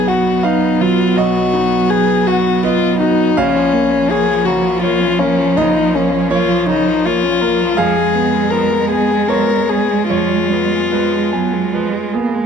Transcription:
0.00 1.13 B1 medium
0.00 3.34 F#3 medium
0.00 3.33 B3 medium
0.00 1.19 D#4 soft
0.00 0.29 B4 medium
0.00 0.40 D#5 medium
0.08 0.46 F#4 medium
0.08 0.66 F#5 medium
0.43 0.82 D#4 medium
0.43 1.02 B4 medium
0.43 1.13 F5 medium
0.81 1.39 F#3 medium
0.81 1.19 F4 medium
1.16 3.33 B1 medium
1.16 1.92 F#4 medium
1.16 1.87 D#5 loud
1.53 2.13 D#4 medium
1.90 2.29 G#4 medium
1.90 2.49 B4 medium
2.27 2.65 F#4 medium
2.27 2.87 F#5 medium
2.63 2.99 F4 medium
2.63 3.23 B4 medium
2.63 3.34 D#5 medium
2.99 3.39 D#4 medium
2.99 3.37 F#4 medium
3.37 5.53 A#1 medium
3.37 3.57 C#3 medium
3.37 7.75 F3 medium
3.37 4.12 C#4 medium
3.37 5.53 F5 loud
3.56 3.75 F3 medium
3.73 4.32 A#3 medium
3.73 3.93 A#3 medium
3.92 4.11 C#4 medium
4.09 4.29 A#3 medium
4.09 4.47 G#4 medium
4.09 4.68 C#5 medium
4.27 4.47 F3 medium
4.45 4.66 C#3 medium
4.45 4.82 F#4 medium
4.45 5.06 A#5 medium
4.65 4.84 F3 medium
4.82 5.03 A#3 medium
4.82 5.20 F4 medium
4.82 5.43 C#5 medium
5.02 5.21 C#4 medium
5.19 5.40 A#3 medium
5.19 5.58 C#4 medium
5.19 5.79 A#4 medium
5.38 5.56 F3 medium
5.57 7.74 A#1 medium
5.57 5.77 C#3 medium
5.57 5.97 D#4 medium
5.57 6.28 D#5 loud
5.76 5.95 F3 medium
5.94 6.14 A#3 medium
5.94 6.54 A#3 medium
5.94 6.32 C#4 medium
6.12 6.32 C#4 medium
6.30 6.51 A#3 medium
6.30 6.69 F4 medium
6.30 7.01 C#5 medium
6.50 6.69 F3 medium
6.68 6.89 C#3 medium
6.68 7.07 D#4 medium
6.68 7.27 A#5 medium
6.88 7.08 F3 medium
7.06 7.26 A#3 medium
7.06 7.79 F4 medium
7.06 7.64 C#5 medium
7.25 7.44 C#4 medium
7.41 7.63 A#3 medium
7.41 7.78 A#4 medium
7.62 7.78 F3 medium
7.77 10.06 F2 medium
7.77 7.98 F3 medium
7.77 10.80 G#3 medium
7.77 8.52 G#4 medium
7.77 9.25 F5 loud
7.97 8.17 G#3 medium
8.15 8.50 B3 medium
8.15 8.35 B3 medium
8.34 8.54 G#3 medium
8.51 8.73 F3 medium
8.51 9.14 B3 medium
8.51 8.89 A#4 medium
8.71 8.92 G#3 medium
8.89 9.12 B3 medium
8.89 9.30 G#4 medium
8.89 9.53 G#5 medium
9.11 9.31 G#3 medium
9.27 9.51 F3 medium
9.27 9.93 B3 medium
9.27 9.71 A#4 medium
9.27 10.06 C#5 medium
9.49 9.71 G#3 medium
9.69 9.91 B3 medium
9.69 10.35 G#4 soft
9.69 10.09 G#4 medium
9.89 10.09 G#3 soft
10.09 12.46 F2 medium
10.09 10.32 F3 medium
10.09 12.10 F4 medium
10.09 10.89 C#5 medium
10.31 10.52 G#3 soft
10.51 11.17 B3 soft
10.51 10.73 B3 soft
10.72 10.94 G#3 soft
10.90 11.14 F3 soft
10.90 11.34 G#3 medium
10.90 11.70 B4 medium
11.13 11.34 G#3 medium
11.32 11.74 F#3 medium
11.32 11.55 B3 soft
11.32 11.98 G#5 soft
11.53 11.75 G#3 soft
11.72 11.95 F3 medium
11.72 12.16 G#3 medium
11.72 12.39 B4 soft
11.93 12.16 G#3 soft
12.14 12.46 A#3 medium
12.14 12.36 B3 soft
12.14 12.46 G#4 soft
12.35 12.46 G#3 soft

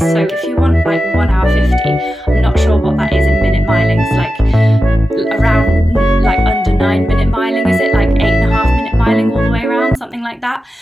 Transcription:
0.00 0.23 E3 medium
0.00 0.26 E4 medium
0.00 0.26 G4 medium
0.00 0.26 B4 medium
0.00 0.26 C#5 medium
0.00 0.12 E5 medium
0.29 0.40 D5 medium
0.43 0.68 E4 medium
0.43 0.68 G4 medium
0.43 0.68 B4 medium
0.43 0.68 D5 medium
0.57 0.80 E2 medium
0.71 0.83 E5 medium
0.85 0.97 E3 medium
0.85 1.19 E4 medium
0.85 1.19 G4 medium
0.85 1.19 B4 medium
0.85 1.19 D5 medium
0.85 1.26 E5 medium
1.14 1.25 E2 medium
1.28 1.39 A1 medium
1.42 1.76 B1 loud
1.42 1.67 D4 medium
1.42 1.67 F#4 medium
1.42 1.67 B4 medium
1.42 1.65 D5 loud
1.42 1.67 D5 medium
1.71 2.11 F#5 medium
1.84 1.96 D2 medium
1.84 2.10 D4 medium
1.84 2.10 F#4 medium
1.84 2.10 B4 medium
1.84 2.10 D5 medium
2.27 2.50 B1 medium
2.27 2.52 D4 medium
2.27 2.52 F#4 medium
2.27 2.52 B4 medium
2.27 2.52 D5 medium
2.27 2.39 E5 medium
2.55 2.78 D2 loud
2.55 2.66 D4 medium
2.55 2.67 F#4 medium
2.55 2.67 A4 medium
2.55 2.67 C#5 medium
2.55 2.67 D5 medium
2.69 2.94 D4 medium
2.69 2.94 F#4 medium
2.69 2.94 A4 medium
2.69 2.94 C#5 medium
2.83 3.06 D2 medium
2.98 3.10 E5 medium
3.11 3.34 C#2 medium
3.11 3.45 D4 medium
3.11 3.45 F#4 medium
3.11 3.45 A4 medium
3.11 3.45 C#5 medium
3.11 3.52 E5 medium
3.40 3.63 G1 loud
3.68 4.02 A1 loud
3.68 4.18 C#4 medium
3.68 4.18 E4 medium
3.68 4.18 A4 medium
3.68 4.19 C#5 medium
3.68 3.92 E5 loud
3.97 4.37 A5 medium
4.11 4.22 B1 medium
4.39 4.51 A1 loud
4.53 4.76 A2 medium
4.53 4.87 C#4 medium
4.53 4.87 E4 medium
4.53 4.87 A4 medium
4.53 4.87 E5 medium
4.53 4.65 E5 medium
4.82 5.04 A1 loud
4.82 4.93 C#5 medium
5.10 5.35 C#4 medium
5.10 5.35 E4 medium
5.10 5.35 A4 medium
5.10 5.35 C#5 medium
5.24 5.36 E5 medium
5.38 5.61 A1 medium
5.38 5.78 E5 medium
5.52 5.77 C#4 medium
5.52 5.77 E4 medium
5.52 5.78 A4 medium
5.52 5.78 C#5 medium
5.67 5.89 E1 medium
5.95 6.29 F#1 loud
5.95 6.45 C#4 medium
5.95 6.45 F#4 medium
5.95 6.45 A4 medium
5.95 6.18 C#5 loud
5.95 6.45 C#5 medium
6.23 6.63 F#5 medium
6.38 6.49 A1 medium
6.66 6.77 F#1 medium
6.80 7.02 F#2 loud
6.80 7.13 C#4 medium
6.80 7.13 F#4 medium
6.80 7.13 A4 medium
6.80 7.13 C#5 medium
6.80 6.92 E5 medium
7.08 7.31 F#1 medium
7.08 7.20 C#5 medium
7.36 7.61 C#4 medium
7.36 7.61 F#4 medium
7.36 7.61 A4 medium
7.36 7.62 C#5 medium
7.51 7.62 E5 medium
7.65 7.76 F#2 loud
7.65 8.05 E5 medium
7.79 7.92 C#4 medium
7.79 7.93 F#4 medium
7.79 7.92 A4 medium
7.79 7.92 C#5 medium
7.93 8.04 A1 loud
7.93 8.84 C#4 medium
7.93 8.84 E4 medium
7.93 8.84 A4 medium
7.93 8.84 C#5 medium
8.07 8.19 G1 medium
8.21 8.55 A1 loud
8.21 8.45 E5 loud
8.50 8.90 A5 medium
8.64 8.75 B1 medium
8.92 9.03 A1 loud
9.06 9.29 A2 loud
9.06 9.40 C#4 medium
9.06 9.40 E4 medium
9.06 9.40 A4 medium
9.06 9.40 C#5 medium
9.06 9.18 E5 medium
9.35 9.57 A1 loud
9.35 9.46 C#5 medium
9.63 9.88 C#4 medium
9.63 9.88 E4 medium
9.63 9.88 A4 medium
9.63 9.88 C#5 medium
9.78 9.89 E5 medium
9.91 9.95 A1 medium
9.91 9.95 E5 medium

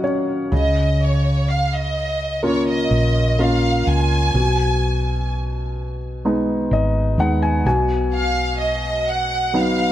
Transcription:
0.00 0.48 A#2 soft
0.00 0.49 F#3 soft
0.00 0.04 C#4 soft
0.00 0.50 C#4 soft
0.00 0.48 F#4 soft
0.00 0.48 C#5 soft
0.00 0.53 D#5 soft
0.00 0.54 F5 soft
0.00 0.54 F#5 medium
0.00 0.53 G#5 soft
0.00 0.54 A#5 medium
0.52 2.87 C#2 medium
0.52 4.31 C#3 medium
0.57 0.99 D#5 medium
1.02 1.49 C#5 medium
1.50 1.73 F5 medium
1.74 2.45 D#5 medium
2.43 3.36 A#3 soft
2.43 3.36 C#4 soft
2.43 3.36 F4 soft
2.43 2.67 C#5 medium
2.70 3.41 D#5 medium
2.91 3.83 A#1 medium
3.39 4.32 A#3 soft
3.39 4.32 C#4 soft
3.39 4.32 F4 soft
3.39 3.88 F5 medium
3.87 4.31 C#2 medium
3.87 5.31 G#5 medium
4.34 6.67 B1 medium
4.34 7.62 B2 medium
6.25 7.16 G#3 soft
6.25 7.16 B3 soft
6.25 7.16 D#4 soft
6.71 7.15 G#1 medium
6.71 7.16 D#5 medium
7.18 7.62 D#2 medium
7.18 7.65 G#3 soft
7.18 7.65 B3 soft
7.18 7.65 D#4 soft
7.18 7.41 F#5 medium
7.43 7.64 G#5 medium
7.65 9.91 B1 medium
7.65 9.91 B2 medium
7.65 8.10 G#5 medium
8.14 8.57 F5 medium
8.62 9.08 D#5 medium
9.09 9.55 F#5 medium
9.54 9.91 F#3 soft
9.54 9.91 B3 soft
9.54 9.91 D#4 soft
9.54 9.91 F5 medium

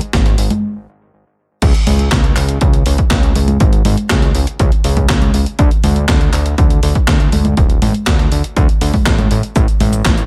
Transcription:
0.01 closed hi-hat soft
0.13 0.36 G#1 loud
0.13 kick loud
0.13 snare loud
0.13 closed hi-hat loud
0.26 snare soft
0.26 closed hi-hat soft
0.38 0.49 G#1 medium
0.38 open hi-hat loud
0.50 closed hi-hat soft
0.50 high conga medium
1.62 1.73 C#2 loud
1.62 kick loud
1.62 closed hi-hat medium
1.62 crash loud
1.74 closed hi-hat soft
1.87 2.09 C#2 medium
1.87 open hi-hat loud
1.87 high conga medium
1.99 closed hi-hat soft
2.12 2.34 C#2 medium
2.12 kick loud
2.12 snare loud
2.12 clap medium
2.12 closed hi-hat medium
2.24 closed hi-hat soft
2.36 2.59 C#2 medium
2.36 clap medium
2.36 open hi-hat loud
2.49 closed hi-hat soft
2.61 2.83 C#2 medium
2.61 kick loud
2.61 closed hi-hat medium
2.73 closed hi-hat soft
2.86 2.97 C#2 medium
2.86 open hi-hat loud
2.98 kick medium
2.98 closed hi-hat soft
3.11 3.33 C#2 medium
3.11 kick loud
3.11 snare loud
3.11 clap medium
3.11 closed hi-hat medium
3.23 closed hi-hat soft
3.36 3.58 C#2 medium
3.36 open hi-hat loud
3.36 high conga medium
3.48 closed hi-hat soft
3.48 high conga medium
3.60 3.83 G#1 medium
3.60 kick loud
3.60 closed hi-hat medium
3.73 closed hi-hat soft
3.85 3.96 G#1 loud
3.85 open hi-hat loud
3.85 high conga medium
3.97 closed hi-hat soft
4.10 4.32 C#2 loud
4.10 kick loud
4.10 snare loud
4.10 clap loud
4.10 closed hi-hat medium
4.22 snare soft
4.22 closed hi-hat soft
4.35 4.46 C#2 medium
4.35 open hi-hat loud
4.47 closed hi-hat soft
4.59 4.71 C#2 loud
4.59 kick loud
4.59 closed hi-hat medium
4.72 closed hi-hat soft
4.84 5.07 C#2 medium
4.84 open hi-hat loud
4.97 kick medium
4.97 closed hi-hat soft
4.97 high conga medium
5.09 5.31 C#2 medium
5.09 kick loud
5.09 snare loud
5.09 clap loud
5.09 closed hi-hat medium
5.22 closed hi-hat soft
5.22 high conga medium
5.34 5.45 C#2 medium
5.34 open hi-hat loud
5.46 closed hi-hat soft
5.59 5.70 D2 loud
5.59 kick loud
5.59 closed hi-hat medium
5.71 closed hi-hat soft
5.84 6.06 D2 medium
5.84 open hi-hat loud
5.84 high conga medium
5.96 closed hi-hat soft
6.08 6.30 D2 medium
6.08 kick loud
6.08 snare loud
6.08 clap loud
6.08 closed hi-hat medium
6.21 closed hi-hat soft
6.33 6.55 D2 medium
6.33 clap medium
6.33 open hi-hat loud
6.46 closed hi-hat soft
6.58 6.80 D2 medium
6.58 kick loud
6.58 closed hi-hat medium
6.70 closed hi-hat soft
6.83 6.94 D2 medium
6.83 open hi-hat loud
6.95 kick medium
6.95 closed hi-hat soft
7.08 7.30 D2 medium
7.08 kick loud
7.08 snare loud
7.08 clap medium
7.08 closed hi-hat medium
7.20 closed hi-hat soft
7.32 7.55 D2 medium
7.32 open hi-hat loud
7.32 high conga medium
7.45 closed hi-hat soft
7.45 high conga medium
7.57 7.79 D1 medium
7.57 kick loud
7.57 closed hi-hat medium
7.70 closed hi-hat soft
7.82 7.93 A1 loud
7.82 open hi-hat loud
7.82 high conga medium
7.94 closed hi-hat soft
8.07 8.29 D2 loud
8.07 kick loud
8.07 snare loud
8.07 clap medium
8.07 closed hi-hat medium
8.19 snare soft
8.19 closed hi-hat soft
8.32 8.43 D2 medium
8.32 open hi-hat loud
8.44 closed hi-hat soft
8.57 8.68 D2 loud
8.57 kick loud
8.57 closed hi-hat medium
8.69 closed hi-hat soft
8.81 8.92 D2 medium
8.81 open hi-hat loud
8.94 kick medium
8.94 open hi-hat medium
8.94 high conga medium
9.06 9.28 A1 medium
9.06 kick loud
9.06 snare loud
9.06 clap medium
9.06 closed hi-hat medium
9.18 closed hi-hat soft
9.18 high conga medium
9.31 9.42 A1 medium
9.31 open hi-hat loud
9.43 closed hi-hat soft
9.56 9.67 A1 loud
9.56 kick loud
9.56 closed hi-hat medium
9.56 cabasa medium
9.68 closed hi-hat soft
9.68 cabasa soft
9.80 10.03 A1 medium
9.80 open hi-hat loud
9.80 high conga medium
9.93 closed hi-hat soft
9.93 cabasa medium
10.05 10.27 A1 medium
10.05 kick loud
10.05 snare loud
10.05 clap medium
10.05 closed hi-hat medium
10.05 cabasa medium
10.18 closed hi-hat soft
10.18 cabasa soft

